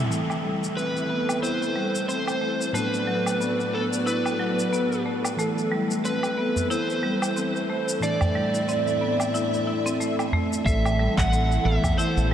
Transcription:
0.09 E3 A3 E4 A4, shaker
0.30 low woodblock, shaker
0.44 G3
0.64 shaker
0.77 C4 B4, shaker
0.97 shaker
1.10 B3
1.29 low woodblock, shaker
1.43 E4 C5, shaker
1.63 shaker
1.76 G3
1.95 shaker
2.08 C4 C5, shaker
2.27 low woodblock, shaker
2.41 A3
2.61 shaker
2.73 A2 F#3 A3 B3 D4 F#4 B4 D5, shaker
2.94 shaker
3.07 F#3
3.26 low woodblock, shaker
3.40 B3, shaker
3.60 shaker
3.73 B3 A4
3.93 shaker
4.06 E4 B4, shaker
4.26 low woodblock, shaker
4.40 F#3
4.59 shaker
4.72 B3, shaker
4.93 shaker
5.06 A3
5.25 low woodblock, shaker
5.37 E3 A3 E4, shaker
5.41 A4
5.58 shaker
5.72 G3
5.91 shaker
6.05 C4 B4, shaker
6.23 low woodblock, shaker
6.38 B3
6.56 udu, shaker
6.70 E4 C5, shaker
6.90 shaker
7.03 G3
7.22 low woodblock, shaker
7.36 C4, shaker
7.56 shaker
7.70 A3
7.89 shaker
8.00 A2 D3 E3 A3 D4 A4 D5 E5, shaker
8.21 udu, low woodblock, shaker
8.35 G3
8.55 shaker
8.69 C4, shaker
8.88 shaker
9.01 B3
9.20 low woodblock, shaker
9.34 E4, shaker
9.54 shaker
9.67 E4
9.86 C4, shaker
10.00 A3, shaker
10.19 low woodblock, shaker
10.33 A3, udu
10.53 shaker
10.64 A1 E3 A3 C4 E4 A4 E5, kick, shaker
10.85 low woodblock, shaker
10.99 G3
11.18 A1 F#5, kick, clap, shaker
11.32 C4, shaker
11.52 shaker
11.64 A1 E3 A3 B3 A4 E5
11.84 kick, udu, low woodblock, shaker
11.98 E4 C5, shaker
12.17 A1, shaker

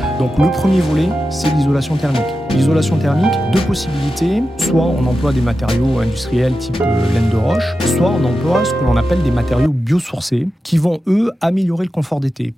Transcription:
Already playing: C3 F3 A#3 D#4 C5 D#5 F5 G5
0.02 D#2 G#5
0.37 D#2 G5, brush sweep
0.41 C5
1.11 F5
1.44 G#5, brush sweep, snare, hi-hat pedal
2.14 A#4 F5, snare
2.48 G2 C3 F3 A#3, brush sweep, snare
2.53 D#4
3.13 F#5
3.23 A#4 G5
3.55 C#2, brush sweep, snare, hi-hat pedal
4.59 C2 E3 G3, brush sweep, snare
4.66 A#3 C4
5.68 C5, brush sweep, snare, hi-hat pedal
5.96 A#4
6.25 G4
6.51 E4
6.74 F2, brush sweep, snare
6.80 G#4 F5
7.50 D#5
7.80 C3 F3 A#3 D#4, brush sweep, snare, hi-hat pedal
8.55 C5
8.87 C2, brush sweep
9.59 D#5

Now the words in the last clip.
Donc le premier volet, c'est l'isolation thermique. L'isolation thermique, deux possibilités. Soit on emploie des matériaux industriels type euh, laine de roche, soit on emploie ce que l'on appelle des matériaux biosourcés qui vont, eux, améliorer le confort d'été.